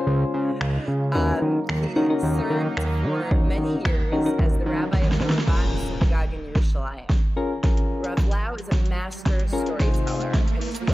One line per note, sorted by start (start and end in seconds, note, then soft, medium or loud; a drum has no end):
0.00 5.43 C#3 medium
0.00 1.11 G#3 medium
0.00 0.56 C#4 medium
0.00 1.11 C#4 medium
0.00 0.56 F4 medium
0.00 1.11 F4 medium
0.00 0.56 G#4 medium
0.00 0.56 C5 medium
0.07 0.24 C#2 loud
0.34 0.51 C#3 medium
0.61 0.78 C#2 loud
0.61 finger snap loud
0.88 1.16 C#3 loud
1.15 1.33 D#2 loud
1.15 5.43 F#3 medium
1.15 5.44 A#3 medium
1.15 1.62 C#4 medium
1.15 1.62 D#4 medium
1.15 5.43 D#4 medium
1.15 1.62 F#4 medium
1.15 1.62 A#4 medium
1.42 1.60 D#3 loud
1.69 1.87 D#2 medium
1.69 finger snap loud
1.96 2.14 D#3 loud
1.96 2.04 C#4 medium
1.96 2.04 D#4 medium
1.96 2.04 F#4 medium
1.96 2.04 A#4 loud
2.10 2.72 C#4 medium
2.10 2.72 D#4 medium
2.10 2.72 F#4 medium
2.10 2.72 A#4 loud
2.23 2.41 D#2 loud
2.50 2.68 D#3 loud
2.77 3.05 D#2 loud
2.77 finger snap loud
3.04 3.22 D#3 loud
3.31 3.49 D#2 loud
3.31 3.78 C#4 medium
3.31 3.78 D#4 medium
3.31 3.78 F#4 medium
3.31 3.78 A#4 medium
3.31 kick loud
3.31 riser medium
3.58 3.76 D#3 medium
3.85 4.03 D#2 loud
3.85 finger snap loud
3.85 kick loud
4.12 4.30 D#3 medium
4.12 4.20 C#4 medium
4.12 4.20 D#4 medium
4.12 4.20 F#4 medium
4.12 4.20 A#4 loud
4.26 4.88 C#4 medium
4.26 4.88 D#4 medium
4.26 4.88 F#4 medium
4.26 4.89 A#4 loud
4.39 4.57 D#2 loud
4.39 kick loud
4.66 4.84 D#3 loud
4.93 5.22 D#2 loud
4.93 kick loud
4.93 snare medium
5.03 snare medium
5.12 snare medium
5.20 5.38 D#3 loud
5.20 snare medium
5.30 snare medium
5.39 snare medium
5.47 6.10 C#4 medium
5.47 6.10 F4 medium
5.47 6.10 G#4 medium
5.47 6.10 A#4 medium
5.47 kick loud
5.47 snare medium
5.47 crash loud
5.47 impact medium
5.47 riser medium
6.01 kick loud
6.01 snare medium
6.56 kick loud
6.56 snare medium
7.10 kick loud
7.10 snare medium
7.36 7.52 C#4 medium
7.36 7.52 F4 medium
7.36 7.52 G#4 medium
7.36 7.52 A#4 loud
7.63 8.26 C#4 medium
7.63 8.26 F4 medium
7.63 8.26 G#4 medium
7.63 8.26 A#4 medium
7.63 kick loud
7.63 snare medium
7.63 closed hi-hat medium
7.77 closed hi-hat soft
8.04 closed hi-hat soft
8.18 kick loud
8.18 snare medium
8.18 closed hi-hat medium
8.31 closed hi-hat medium
8.58 closed hi-hat medium
8.72 kick loud
8.72 snare medium
8.72 closed hi-hat medium
8.86 closed hi-hat soft
9.13 closed hi-hat medium
9.26 kick loud
9.26 snare medium
9.26 closed hi-hat medium
9.39 closed hi-hat medium
9.52 9.68 C#4 medium
9.52 9.68 F4 medium
9.52 9.69 G#4 medium
9.52 9.69 A#4 loud
9.66 closed hi-hat soft
9.80 10.42 C3 medium
9.80 10.42 D#4 medium
9.80 10.42 F4 medium
9.80 10.42 G#4 medium
9.80 10.42 C5 loud
9.80 kick loud
9.80 snare medium
9.80 closed hi-hat medium
9.80 shaker medium
9.94 closed hi-hat soft
9.94 shaker soft
10.07 open hi-hat medium
10.07 shaker medium
10.21 closed hi-hat soft
10.21 shaker medium
10.34 kick loud
10.34 snare medium
10.34 closed hi-hat medium
10.34 shaker medium
10.48 closed hi-hat medium
10.48 shaker medium
10.61 open hi-hat medium
10.61 shaker soft
10.75 closed hi-hat medium
10.75 shaker medium
10.88 kick loud
10.88 snare medium
10.88 closed hi-hat medium
10.88 shaker medium